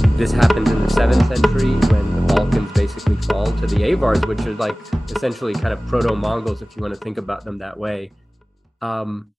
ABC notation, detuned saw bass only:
X:1
M:4/4
L:1/16
Q:"Swing 16ths" 1/4=129
K:F
V:1 name="Detuned saw bass" clef=bass
D,,,8 C,,2 z D,, D,,,4 | F,,,6 z4 A,,,6- | A,,,6 z4 F,,,2 z4 | B,,,6 z8 B,,,2- |
B,,,8 G,,,2 z F,,, B,,,4 |]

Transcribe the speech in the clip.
this happens in the seventh century when the Balkans basically fall to the Avars, which are like essentially kind of proto Mongols, if you want to think about them that way. Um,